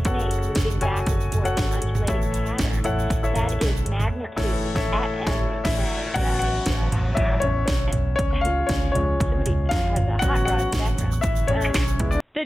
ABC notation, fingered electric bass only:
X:1
M:4/4
L:1/16
Q:1/4=118
K:A
V:1 name="Fingered electric bass" clef=bass
F,,,4 F,,,2 F,,,2 F,,,2 F,,,2 G,,,2 G,,,2 | A,,,4 A,,,2 A,,,2 A,,,2 A,,,2 B,,,2 G,,,2 | z2 A,,,2 z A,,,2 z2 A,,,2 z A,,,2 z2 | A,,,4 A,,,2 A,,,2 A,,,2 A,,,2 B,,,2 B,,,2 |
C,,4 C,,2 C,,2 C,,2 C,,2 ^E,,2 G,,,2 | A,,,4 A,,,2 A,,,2 A,,,2 A,,,2 B,,,2 C,,2 |]